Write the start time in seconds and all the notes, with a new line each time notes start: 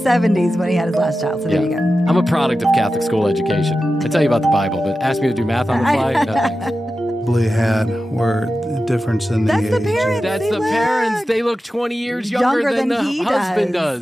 0.08 F3
0.37 A3
0.66 A4
0.94 D#5
1.21 A4
1.49 D#4
1.78 F3
2.07 A#3
2.36 A#4
2.64 G5
2.93 A#4
3.22 G4
3.51 D#3
3.82 D4
4.12 D5
4.43 G5
4.74 D5
5.06 G4
5.38 G2
5.70 A#3
6.02 A#4
6.33 F5
6.65 A#4
6.98 F4
7.28 G2
7.58 A#3
7.88 A#4
8.18 F5
8.48 A#4
8.77 F4
9.08 G2
9.38 A3
9.66 A4
9.96 D#5
10.25 A4
10.54 D#4
10.82 E3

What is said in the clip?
70s when he had his last child. So there you go. i'm a product of catholic school education i tell you about the bible but ask me to do math on the fly no thanks probably had were the difference in the That's age. the parents. that's See, the look. parents they look 20 years younger, Younger than, than the he husband does.